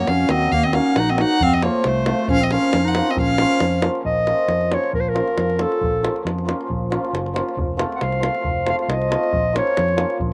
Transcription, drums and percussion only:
0.07 davul high medium
0.20 davul high soft
0.29 davul high medium
0.42 davul high soft
0.52 davul low medium
0.73 davul high medium
0.96 davul high medium
1.18 davul high medium
1.31 davul high soft
1.40 davul low medium
1.62 davul high medium
1.84 davul high medium
2.06 davul high medium
2.19 davul high soft
2.28 davul low medium
2.51 davul high medium
2.73 davul high medium
2.95 davul high medium
3.07 davul high soft
3.17 davul low loud
3.29 davul high soft
3.38 davul high medium
3.51 davul high soft
3.60 davul high medium
3.82 davul high medium
3.95 davul high soft
4.05 davul low medium
4.27 davul high medium
4.38 davul high soft
4.49 davul high medium
4.61 davul high soft
4.72 davul high medium
4.84 davul high soft
4.93 davul low medium
5.16 davul high medium
5.28 davul high soft
5.38 davul high medium
5.50 davul high soft
5.59 davul high medium
5.72 davul high soft
5.83 davul low medium
6.05 davul high medium
6.16 davul high soft
6.27 davul high medium
6.38 davul high soft
6.49 davul high medium
6.61 davul high soft
6.71 davul low medium
6.92 davul high medium
7.05 davul high soft
7.15 davul high medium
7.26 davul high soft
7.36 davul high medium
7.49 davul high soft
7.58 davul low loud
7.79 davul high medium
7.92 davul high soft
8.01 davul high medium
8.12 davul high soft
8.23 davul high medium
8.35 davul high soft
8.44 davul low medium
8.67 davul high medium
8.79 davul high soft
8.90 davul high medium
9.02 davul high soft
9.12 davul high medium
9.23 davul high soft
9.33 davul low medium
9.56 davul high medium
9.67 davul high soft
9.77 davul high medium
9.88 davul high soft
9.98 davul high medium
10.10 davul high soft
10.20 davul low medium

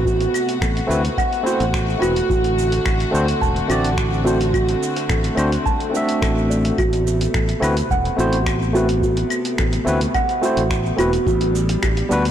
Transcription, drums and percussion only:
0.05 kick loud
0.05 cabasa soft
0.21 closed hi-hat soft
0.21 cabasa soft
0.34 cabasa medium
0.34 claves medium
0.49 closed hi-hat medium
0.49 cabasa soft
0.62 finger snap loud
0.62 kick loud
0.62 cabasa soft
0.77 closed hi-hat soft
0.77 cabasa soft
0.91 cabasa medium
1.05 closed hi-hat medium
1.05 cabasa soft
1.18 kick loud
1.18 cabasa soft
1.18 claves medium
1.33 closed hi-hat soft
1.33 cabasa soft
1.47 cabasa medium
1.60 closed hi-hat soft
1.60 cabasa soft
1.74 finger snap loud
1.74 kick loud
1.74 cabasa soft
1.90 cabasa soft
2.02 cabasa medium
2.02 claves medium
2.16 closed hi-hat medium
2.16 cabasa soft
2.30 kick loud
2.30 cabasa soft
2.44 closed hi-hat soft
2.44 cabasa soft
2.58 cabasa medium
2.72 closed hi-hat medium
2.72 cabasa soft
2.85 finger snap loud
2.85 kick loud
2.85 cabasa soft
2.85 claves medium
3.00 closed hi-hat soft
3.00 cabasa soft
3.15 cabasa medium
3.28 closed hi-hat medium
3.28 cabasa soft
3.41 kick loud
3.41 cabasa soft
3.56 closed hi-hat soft
3.56 cabasa soft
3.70 cabasa medium
3.70 claves medium
3.85 closed hi-hat soft
3.85 cabasa soft
3.98 finger snap medium
3.98 kick loud
3.98 cabasa soft
4.13 cabasa soft
4.27 cabasa medium
4.41 closed hi-hat medium
4.41 cabasa soft
4.54 kick loud
4.54 cabasa soft
4.54 claves medium
4.69 closed hi-hat soft
4.69 cabasa soft
4.83 cabasa medium
4.96 closed hi-hat medium
4.96 cabasa soft
5.09 finger snap medium
5.09 kick medium
5.09 cabasa soft
5.24 closed hi-hat soft
5.24 cabasa soft
5.37 cabasa medium
5.37 claves medium
5.52 closed hi-hat soft
5.52 cabasa soft
5.66 kick loud
5.66 cabasa soft
5.80 closed hi-hat soft
5.80 cabasa soft
5.95 cabasa medium
6.09 closed hi-hat soft
6.09 cabasa soft
6.22 finger snap loud
6.22 kick loud
6.22 cabasa soft
6.22 claves medium
6.38 cabasa soft
6.51 cabasa medium
6.65 closed hi-hat medium
6.65 cabasa soft
6.78 kick loud
6.78 cabasa soft
6.78 claves medium
6.93 closed hi-hat soft
6.93 cabasa soft
7.07 cabasa medium
7.21 closed hi-hat medium
7.21 cabasa soft
7.34 finger snap medium
7.34 kick medium
7.34 cabasa soft
7.49 closed hi-hat soft
7.49 cabasa soft
7.63 cabasa medium
7.63 claves medium
7.77 closed hi-hat medium
7.77 cabasa soft
7.90 kick loud
7.90 cabasa soft
8.05 closed hi-hat soft
8.05 cabasa soft
8.19 cabasa medium
8.33 closed hi-hat medium
8.33 cabasa soft
8.46 finger snap medium
8.46 kick loud
8.46 cabasa soft
8.46 claves medium
8.62 cabasa soft
8.75 cabasa medium
8.89 closed hi-hat medium
8.89 cabasa soft
9.02 kick medium
9.02 cabasa soft
9.17 closed hi-hat soft
9.17 cabasa soft
9.30 cabasa medium
9.30 claves medium
9.45 closed hi-hat medium
9.45 cabasa soft
9.58 finger snap medium
9.58 kick medium
9.58 cabasa soft
9.73 closed hi-hat soft
9.73 cabasa soft
9.87 cabasa medium
10.01 closed hi-hat medium
10.01 cabasa soft
10.14 kick loud
10.14 cabasa soft
10.14 claves medium
10.29 closed hi-hat soft
10.29 cabasa soft
10.43 cabasa medium
10.57 closed hi-hat medium
10.57 cabasa soft
10.71 finger snap medium
10.71 kick medium
10.71 cabasa soft
10.86 cabasa soft
10.99 cabasa medium
10.99 claves medium
11.13 closed hi-hat medium
11.13 cabasa soft
11.27 kick loud
11.27 cabasa soft
11.41 closed hi-hat soft
11.41 cabasa soft
11.55 cabasa medium
11.69 closed hi-hat medium
11.69 cabasa soft
11.83 finger snap loud
11.83 kick medium
11.83 cabasa soft
11.83 claves medium
11.97 closed hi-hat soft
11.97 cabasa soft
12.11 cabasa medium
12.25 closed hi-hat medium
12.25 cabasa soft

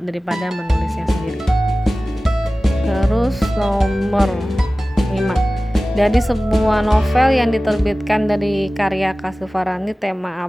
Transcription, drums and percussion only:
0.31 snare medium
0.70 kick medium
0.70 snare soft
0.89 snare soft
1.08 kick medium
1.08 snare loud
1.08 hi-hat pedal medium
1.28 snare soft
1.38 snare soft
1.47 kick loud
1.47 snare soft
1.67 snare soft
1.86 kick medium
1.86 snare loud
1.86 hi-hat pedal medium
2.06 snare soft
2.16 snare soft
2.25 kick loud
2.25 snare soft
2.45 snare soft
2.64 kick medium
2.64 snare loud
2.64 hi-hat pedal medium
2.84 snare soft
2.94 snare soft
3.03 kick loud
3.03 snare soft
3.23 snare soft
3.32 snare soft
3.42 kick medium
3.42 snare medium
3.42 hi-hat pedal medium
3.61 snare soft
3.71 snare soft
3.80 kick loud
3.80 snare soft
4.00 snare soft
4.19 kick medium
4.19 snare loud
4.19 hi-hat pedal medium
4.39 snare soft
4.49 snare soft
4.58 kick loud
4.58 snare soft
4.78 snare soft
4.97 kick medium
4.97 snare loud
4.97 hi-hat pedal medium
5.17 snare soft
5.26 snare soft
5.36 kick medium
5.36 snare soft
5.56 snare soft
5.75 kick medium
5.75 snare loud
5.75 hi-hat pedal medium
5.95 snare soft
6.05 snare soft
6.14 kick loud
6.14 snare soft
6.34 snare soft
6.53 kick medium
6.53 snare medium
6.53 hi-hat pedal medium
6.73 snare soft
6.82 snare soft
6.92 kick medium
6.92 crash medium
7.70 snare medium
7.79 kick medium

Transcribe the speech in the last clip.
daripada menulisnya sendiri. Terus nomor 5. Dari semua novel yang diterbitkan dari karya Kasifarani, tema